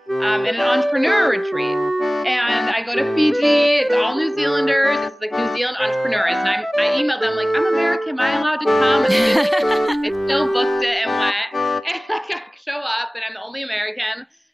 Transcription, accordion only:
0.10 0.46 C3 medium
0.57 0.80 C4 medium
0.57 0.80 E4 medium
0.57 0.80 G4 medium
1.04 1.27 C4 medium
1.04 1.28 E4 soft
1.04 1.28 G4 medium
1.53 1.88 D3 medium
2.00 2.23 A3 medium
2.00 2.23 D4 medium
2.00 2.23 F#4 medium
2.47 2.70 A3 medium
2.47 2.70 D4 medium
2.47 2.70 F#4 medium
2.96 3.31 A2 medium
3.42 3.65 A3 medium
3.42 3.65 B3 medium
3.42 3.65 E4 medium
3.88 4.12 A3 medium
3.88 4.12 B3 medium
3.88 4.12 E4 medium
4.35 4.72 D3 medium
4.84 5.07 A3 medium
4.84 5.07 D4 medium
4.84 5.08 G4 medium
5.31 5.55 A3 medium
5.31 5.56 D4 medium
5.31 5.56 F#4 medium
5.80 6.17 C3 medium
6.28 6.52 G3 medium
6.28 6.52 C4 medium
6.28 6.52 E4 medium
6.76 6.99 G3 medium
6.76 7.00 C4 soft
6.76 7.00 E4 medium
7.23 7.59 A2 medium
7.72 7.95 A3 medium
7.72 7.95 C#4 medium
7.72 7.95 E4 medium
8.19 8.42 A3 medium
8.19 8.42 C#4 medium
8.19 8.42 E4 medium
8.66 9.05 A3 medium
8.66 9.05 D4 medium
8.66 9.05 G4 medium
9.12 9.36 A3 medium
9.12 9.36 D4 medium
9.12 9.37 F#4 medium
9.60 9.84 A3 medium
9.60 9.85 D4 medium
9.60 9.85 F#4 medium
10.08 10.45 G2 medium
10.57 10.81 B3 medium
10.57 10.81 D4 medium
10.57 10.81 G4 medium
11.05 11.29 B3 medium
11.05 11.29 D4 medium
11.05 11.29 G4 medium
11.53 11.78 B3 medium
11.53 11.78 D4 medium
11.53 11.78 G4 medium

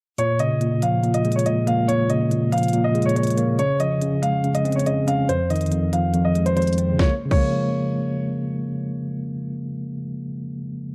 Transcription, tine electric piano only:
0.18 0.59 A#2 medium
0.40 1.46 C#3 medium
0.61 1.02 A#2 medium
0.82 1.89 F3 medium
1.04 1.45 A#2 medium
1.25 2.31 G#3 medium
1.46 1.87 A#2 medium
1.67 2.74 A#3 medium
1.89 2.30 A#2 medium
2.10 3.16 C#3 medium
2.31 2.73 A#2 medium
2.52 3.59 F3 medium
2.74 3.15 A#2 medium
2.95 3.59 G#3 medium
3.16 3.59 A#2 medium
3.37 3.59 A#3 medium
3.59 4.00 C#3 medium
3.80 4.86 F3 medium
4.02 4.43 C#3 medium
4.22 5.29 G#3 medium
4.44 4.85 C#3 medium
4.65 5.29 C4 medium
4.87 5.29 C#3 medium
5.07 5.29 C#4 medium
5.29 5.70 F2 loud
5.50 6.57 D#3 medium
5.72 6.13 F2 medium
5.93 6.96 F3 medium
6.14 6.56 F2 medium
6.35 6.99 G#3 medium
6.57 6.99 F2 medium
6.78 6.99 C4 medium
6.93 7.08 C#3 medium
6.93 7.10 F3 medium
7.01 7.12 G#3 medium
7.01 7.14 A#3 medium
7.25 10.23 C#3 medium
7.29 10.27 F3 medium
7.29 10.31 G#3 medium
7.37 10.35 A#3 medium

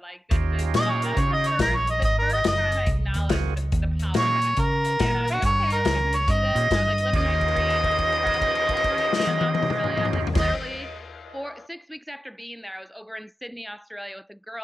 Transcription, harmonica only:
0.76 0.92 D#5 loud
0.90 1.06 C#5 medium
1.05 1.21 A#4 medium
1.19 1.32 C#5 medium
1.33 1.49 D#5 medium
1.47 1.60 C#5 medium
1.61 1.77 A#4 medium
1.75 1.88 C#5 medium
1.90 2.03 D#5 medium
2.04 2.17 D#5 medium
2.19 2.31 A#4 medium
2.33 2.45 D#5 medium
2.47 2.87 D#5 medium
4.17 4.61 C#5 medium
4.60 5.26 A#4 medium
5.30 5.44 F#4 medium
5.45 5.70 C#5 medium
5.72 6.17 A#4 medium
6.15 6.32 C#5 medium
6.31 7.12 D#5 medium
7.16 10.26 D#5 loud
10.38 10.52 D#5 loud

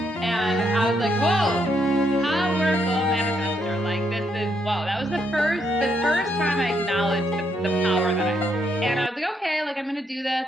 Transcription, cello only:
0.00 0.14 D#2 medium
0.17 0.38 F2 soft
0.38 0.61 F#2 medium
0.60 0.83 G#2 medium
0.81 1.04 A#2 medium
1.03 1.47 G#2 medium
1.46 1.69 F2 medium
1.68 2.30 C#2 medium
2.31 2.98 F#2 medium
2.96 3.61 G2 medium
3.62 4.28 G#2 soft
4.28 4.74 G#2 soft
4.95 5.50 C#2 medium
5.60 6.15 D#2 medium
6.25 6.79 F2 medium
6.89 7.43 F2 medium
7.54 8.21 F#2 medium
8.20 8.87 G#2 medium
8.86 9.06 C#3 medium

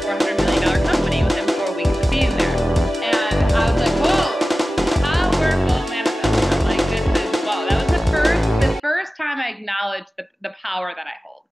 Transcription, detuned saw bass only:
0.38 0.55 G1 medium
0.57 0.92 E1 loud
0.93 1.28 E1 loud
1.85 1.93 E1 loud
2.03 2.38 E1 loud
2.40 2.75 E1 medium
2.76 2.85 E1 loud
3.31 3.48 G1 loud
3.49 3.85 E1 loud
3.86 4.21 E1 medium
4.77 4.86 E1 loud
4.96 5.31 F#1 loud
5.32 5.68 F#1 loud
5.69 5.77 F#1 loud
6.24 6.40 A1 medium
6.42 6.77 F#1 loud
6.79 7.14 F#1 loud
7.70 7.79 F#1 loud
7.89 8.24 A1 loud
8.25 8.60 A1 medium
8.61 8.70 A1 loud

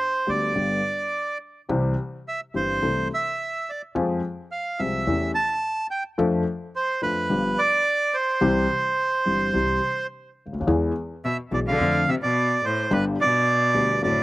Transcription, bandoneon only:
0.00 0.30 C5 medium
0.29 1.38 D5 medium
2.28 2.40 E5 medium
2.56 3.08 C5 medium
3.14 3.71 E5 medium
3.69 3.82 D5 medium
4.52 4.81 F5 medium
4.79 5.31 E5 medium
5.35 5.87 A5 medium
5.91 6.03 G5 medium
6.76 7.01 C5 medium
7.03 7.60 B4 medium
7.59 8.16 D5 loud
8.14 10.07 C5 medium
11.25 11.37 E5 medium
11.54 11.60 D5 medium
11.68 12.10 F5 medium
12.09 12.15 E5 medium
12.23 12.65 D5 medium
12.65 12.93 C5 medium
12.93 13.05 B4 medium
13.21 14.02 D5 medium
14.03 14.22 D5 medium

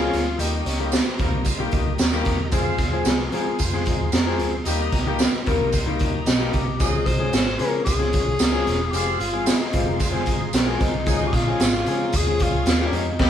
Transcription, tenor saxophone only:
0.00 0.42 F4 medium
0.40 0.68 D#4 medium
0.67 0.95 C#4 medium
0.93 1.47 C4 medium
6.27 6.55 D#4 medium
6.53 6.83 G4 medium
6.81 7.08 G#4 loud
7.06 7.60 C5 medium
7.59 7.84 A#4 loud
7.85 8.93 G#4 loud
8.92 9.21 G4 medium
9.19 9.49 F4 medium
9.47 10.00 D#4 medium
10.55 10.83 C4 medium
10.81 11.29 D#4 medium
11.28 11.36 G4 medium
11.35 12.18 F4 loud
12.16 12.44 G#4 loud
12.43 12.88 F4 loud
12.87 12.97 D4 medium
12.95 13.29 D#4 medium

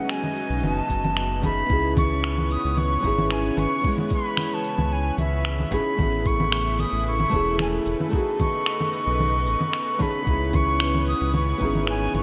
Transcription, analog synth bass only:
0.50 0.62 B1 medium
0.63 0.82 F#1 medium
0.90 1.64 F#1 loud
1.70 2.58 C#2 medium
2.65 2.98 C#2 medium
3.04 3.51 G#1 medium
3.57 3.67 G#1 medium
4.78 5.12 C#2 medium
5.18 5.65 C#2 medium
5.72 5.82 G#1 loud
5.99 6.86 A1 loud
6.92 7.26 A1 medium
7.33 7.80 E1 loud
7.86 7.96 E1 medium
9.07 9.48 B1 loud
9.46 9.56 A1 medium
10.27 11.15 C#2 loud
11.21 11.55 C#2 medium
11.61 12.08 G#1 medium
12.14 12.23 G#1 medium

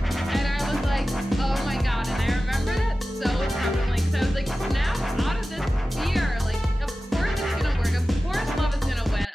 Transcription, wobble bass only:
0.01 0.33 E2 loud
0.59 0.82 E1 medium
0.83 1.19 E1 loud
1.46 1.79 E1 loud
1.80 2.16 E1 loud
3.25 3.48 D2 loud
3.50 3.85 D2 loud
4.46 4.69 E1 loud
4.71 4.93 D2 loud
4.95 5.31 E1 loud
5.57 5.66 G1 loud
5.67 6.03 E1 loud
7.12 7.35 D2 loud
7.37 7.73 D2 loud
8.33 8.56 E1 loud
9.06 9.18 E1 loud

